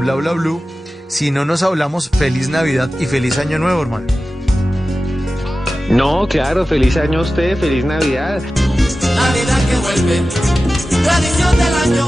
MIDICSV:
0, 0, Header, 1, 6, 480
1, 0, Start_track
1, 0, Tempo, 783290
1, 1308, Time_signature, 6, 3, 24, 8
1, 7387, End_track
2, 0, Start_track
2, 0, Title_t, "Grand piano"
2, 0, Program_c, 0, 0
2, 0, Control_c, 0, 64, 127
2, 0, Note_on_c, 0, 42, 46
2, 0, Note_on_c, 0, 53, 46
2, 0, Note_on_c, 0, 58, 54
2, 0, Note_on_c, 0, 66, 77
2, 0, Note_on_c, 0, 68, 74
2, 0, Note_on_c, 0, 70, 76
2, 559, Note_off_c, 0, 42, 0
2, 562, Note_off_c, 0, 53, 0
2, 562, Note_off_c, 0, 58, 0
2, 1037, Note_off_c, 0, 70, 0
2, 1304, Note_on_c, 0, 54, 62
2, 1316, Control_c, 0, 64, 0
2, 1318, Note_off_c, 0, 68, 0
2, 1319, Note_off_c, 0, 66, 0
2, 1410, Control_c, 0, 64, 127
2, 1553, Note_on_c, 0, 61, 42
2, 1797, Note_on_c, 0, 70, 46
2, 2037, Note_on_c, 0, 73, 51
2, 2487, Note_off_c, 0, 61, 0
2, 2722, Note_off_c, 0, 54, 0
2, 2728, Note_off_c, 0, 70, 0
2, 2751, Note_on_c, 0, 54, 62
2, 2968, Note_off_c, 0, 73, 0
2, 2987, Note_on_c, 0, 61, 49
2, 3229, Note_on_c, 0, 70, 52
2, 3471, Note_on_c, 0, 73, 56
2, 3923, Note_off_c, 0, 61, 0
2, 4164, Note_off_c, 0, 70, 0
2, 4165, Note_off_c, 0, 54, 0
2, 4168, Note_off_c, 0, 73, 0
2, 4190, Note_on_c, 0, 49, 68
2, 4197, Control_c, 0, 64, 0
2, 4291, Control_c, 0, 64, 127
2, 4429, Note_on_c, 0, 56, 49
2, 4667, Note_on_c, 0, 65, 52
2, 4904, Note_on_c, 0, 68, 54
2, 5363, Note_off_c, 0, 56, 0
2, 5601, Note_off_c, 0, 65, 0
2, 5603, Note_off_c, 0, 49, 0
2, 5630, Note_on_c, 0, 49, 65
2, 5840, Note_off_c, 0, 68, 0
2, 5870, Note_on_c, 0, 56, 51
2, 6111, Note_on_c, 0, 65, 55
2, 6348, Note_on_c, 0, 68, 54
2, 6801, Note_off_c, 0, 56, 0
2, 7012, Note_on_c, 0, 69, 60
2, 7040, Note_off_c, 0, 49, 0
2, 7041, Note_off_c, 0, 65, 0
2, 7043, Note_off_c, 0, 68, 0
2, 7059, Note_off_c, 0, 69, 0
2, 7062, Note_on_c, 0, 70, 89
2, 7070, Control_c, 0, 64, 0
2, 7072, Note_on_c, 0, 54, 57
2, 7074, Note_on_c, 0, 61, 54
2, 7077, Note_on_c, 0, 53, 67
2, 7182, Control_c, 0, 64, 127
2, 7300, Note_on_c, 0, 73, 78
2, 7309, Note_off_c, 0, 70, 0
2, 7387, Note_off_c, 0, 53, 0
2, 7387, Note_off_c, 0, 54, 0
2, 7387, Note_off_c, 0, 61, 0
2, 7387, Note_off_c, 0, 73, 0
2, 7387, End_track
3, 0, Start_track
3, 0, Title_t, "Analog synth pad"
3, 0, Program_c, 1, 89
3, 1310, Note_on_c, 1, 58, 63
3, 1311, Note_on_c, 1, 66, 61
3, 1312, Note_on_c, 1, 73, 67
3, 1313, Note_on_c, 1, 61, 63
3, 4165, Note_off_c, 1, 58, 0
3, 4166, Note_off_c, 1, 66, 0
3, 4193, Note_on_c, 1, 56, 68
3, 4196, Note_on_c, 1, 65, 58
3, 7041, Note_off_c, 1, 56, 0
3, 7041, Note_off_c, 1, 73, 0
3, 7042, Note_off_c, 1, 61, 0
3, 7042, Note_off_c, 1, 65, 0
3, 7064, Note_on_c, 1, 51, 62
3, 7068, Note_on_c, 1, 49, 70
3, 7068, Note_on_c, 1, 58, 67
3, 7069, Note_on_c, 1, 63, 79
3, 7387, Note_off_c, 1, 49, 0
3, 7387, Note_off_c, 1, 51, 0
3, 7387, Note_off_c, 1, 58, 0
3, 7387, Note_off_c, 1, 63, 0
3, 7387, End_track
4, 0, Start_track
4, 0, Title_t, "Steel-string acoustic guitar"
4, 0, Program_c, 2, 25
4, 4188, Note_on_c, 2, 53, 73
4, 4423, Note_off_c, 2, 53, 0
4, 4431, Note_on_c, 2, 53, 54
4, 4667, Note_on_c, 2, 56, 56
4, 4902, Note_off_c, 2, 53, 0
4, 4909, Note_on_c, 2, 53, 56
4, 5149, Note_on_c, 2, 61, 61
4, 5382, Note_off_c, 2, 53, 0
4, 5389, Note_on_c, 2, 53, 55
4, 5624, Note_off_c, 2, 53, 0
4, 5631, Note_on_c, 2, 53, 75
4, 5865, Note_off_c, 2, 53, 0
4, 5872, Note_on_c, 2, 53, 61
4, 6105, Note_off_c, 2, 56, 0
4, 6115, Note_on_c, 2, 56, 51
4, 6344, Note_off_c, 2, 53, 0
4, 6351, Note_on_c, 2, 53, 54
4, 6586, Note_off_c, 2, 61, 0
4, 6589, Note_on_c, 2, 61, 57
4, 6822, Note_off_c, 2, 53, 0
4, 6830, Note_on_c, 2, 53, 54
4, 7114, Note_off_c, 2, 53, 0
4, 7116, Note_off_c, 2, 56, 0
4, 7387, Note_off_c, 2, 61, 0
4, 7387, End_track
5, 0, Start_track
5, 0, Title_t, "Upright bass"
5, 0, Program_c, 3, 32
5, 1308, Note_on_c, 3, 30, 83
5, 2724, Note_off_c, 3, 30, 0
5, 2748, Note_on_c, 3, 30, 96
5, 4164, Note_off_c, 3, 30, 0
5, 4186, Note_on_c, 3, 37, 87
5, 5601, Note_off_c, 3, 37, 0
5, 7067, Note_on_c, 3, 39, 98
5, 7387, Note_off_c, 3, 39, 0
5, 7387, End_track
6, 0, Start_track
6, 0, Title_t, "Drums"
6, 1307, Note_on_c, 9, 36, 87
6, 1307, Note_on_c, 9, 49, 73
6, 1368, Note_off_c, 9, 36, 0
6, 1368, Note_off_c, 9, 49, 0
6, 1549, Note_on_c, 9, 42, 47
6, 1610, Note_off_c, 9, 42, 0
6, 1786, Note_on_c, 9, 42, 55
6, 1847, Note_off_c, 9, 42, 0
6, 2022, Note_on_c, 9, 42, 64
6, 2030, Note_on_c, 9, 37, 114
6, 2083, Note_off_c, 9, 42, 0
6, 2092, Note_off_c, 9, 37, 0
6, 2264, Note_on_c, 9, 42, 45
6, 2325, Note_off_c, 9, 42, 0
6, 2506, Note_on_c, 9, 36, 75
6, 2506, Note_on_c, 9, 42, 60
6, 2567, Note_off_c, 9, 36, 0
6, 2567, Note_off_c, 9, 42, 0
6, 2746, Note_on_c, 9, 42, 70
6, 2747, Note_on_c, 9, 36, 89
6, 2807, Note_off_c, 9, 42, 0
6, 2808, Note_off_c, 9, 36, 0
6, 2992, Note_on_c, 9, 42, 44
6, 3053, Note_off_c, 9, 42, 0
6, 3230, Note_on_c, 9, 42, 56
6, 3291, Note_off_c, 9, 42, 0
6, 3467, Note_on_c, 9, 42, 73
6, 3476, Note_on_c, 9, 37, 109
6, 3528, Note_off_c, 9, 42, 0
6, 3537, Note_off_c, 9, 37, 0
6, 3706, Note_on_c, 9, 42, 45
6, 3767, Note_off_c, 9, 42, 0
6, 3947, Note_on_c, 9, 42, 63
6, 4008, Note_off_c, 9, 42, 0
6, 4186, Note_on_c, 9, 42, 67
6, 4187, Note_on_c, 9, 36, 95
6, 4247, Note_off_c, 9, 42, 0
6, 4248, Note_off_c, 9, 36, 0
6, 4431, Note_on_c, 9, 42, 47
6, 4492, Note_off_c, 9, 42, 0
6, 4669, Note_on_c, 9, 42, 56
6, 4676, Note_on_c, 9, 37, 28
6, 4730, Note_off_c, 9, 42, 0
6, 4737, Note_off_c, 9, 37, 0
6, 4905, Note_on_c, 9, 42, 71
6, 4914, Note_on_c, 9, 37, 114
6, 4966, Note_off_c, 9, 42, 0
6, 4975, Note_off_c, 9, 37, 0
6, 5142, Note_on_c, 9, 42, 41
6, 5203, Note_off_c, 9, 42, 0
6, 5384, Note_on_c, 9, 42, 67
6, 5385, Note_on_c, 9, 36, 83
6, 5446, Note_off_c, 9, 42, 0
6, 5447, Note_off_c, 9, 36, 0
6, 5636, Note_on_c, 9, 38, 42
6, 5698, Note_off_c, 9, 38, 0
6, 5878, Note_on_c, 9, 38, 61
6, 5939, Note_off_c, 9, 38, 0
6, 6108, Note_on_c, 9, 48, 71
6, 6169, Note_off_c, 9, 48, 0
6, 6346, Note_on_c, 9, 47, 82
6, 6408, Note_off_c, 9, 47, 0
6, 6469, Note_on_c, 9, 45, 73
6, 6530, Note_off_c, 9, 45, 0
6, 6585, Note_on_c, 9, 45, 86
6, 6646, Note_off_c, 9, 45, 0
6, 6706, Note_on_c, 9, 43, 71
6, 6768, Note_off_c, 9, 43, 0
6, 6826, Note_on_c, 9, 43, 98
6, 6887, Note_off_c, 9, 43, 0
6, 6946, Note_on_c, 9, 43, 86
6, 7008, Note_off_c, 9, 43, 0
6, 7064, Note_on_c, 9, 49, 86
6, 7065, Note_on_c, 9, 36, 110
6, 7125, Note_off_c, 9, 49, 0
6, 7126, Note_off_c, 9, 36, 0
6, 7311, Note_on_c, 9, 51, 39
6, 7373, Note_off_c, 9, 51, 0
6, 7387, End_track
0, 0, End_of_file